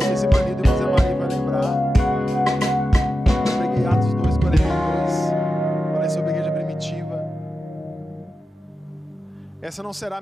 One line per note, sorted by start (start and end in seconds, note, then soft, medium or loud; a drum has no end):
0.00 0.63 C#3 medium
0.00 0.64 G#3 medium
0.00 0.65 B3 medium
0.00 0.68 F#4 medium
0.00 0.70 C#5 medium
0.00 cross-stick medium
0.00 closed hi-hat medium
0.32 kick medium
0.32 cross-stick medium
0.32 closed hi-hat soft
0.64 1.94 C#3 medium
0.64 1.96 G#3 medium
0.64 1.96 B3 medium
0.64 kick medium
0.64 closed hi-hat medium
0.68 1.99 F#4 medium
0.68 0.85 D#5 loud
0.87 0.99 C#5 medium
0.97 kick medium
0.97 cross-stick medium
0.97 closed hi-hat soft
1.01 1.67 C#5 medium
1.30 closed hi-hat medium
1.62 1.98 F5 medium
1.62 closed hi-hat soft
1.95 3.25 C#3 medium
1.95 3.26 G#3 medium
1.95 3.27 B3 medium
1.95 3.92 F#5 loud
1.95 kick loud
1.95 closed hi-hat medium
2.00 3.30 F#4 medium
2.28 closed hi-hat soft
2.46 cross-stick medium
2.61 cross-stick medium
2.61 closed hi-hat medium
2.93 kick medium
2.93 cross-stick medium
2.93 closed hi-hat soft
3.26 4.53 C#3 medium
3.26 4.57 G#3 medium
3.26 4.58 B3 medium
3.26 kick medium
3.26 snare soft
3.30 4.70 F#4 medium
3.45 snare soft
3.77 high tom soft
3.91 mid tom medium
4.24 floor tom medium
4.41 floor tom medium
4.53 8.22 D#3 medium
4.53 7.94 D#5 medium
4.53 kick medium
4.53 ride medium
4.59 8.28 F#3 medium
4.65 8.34 C#4 medium
4.70 8.39 F4 medium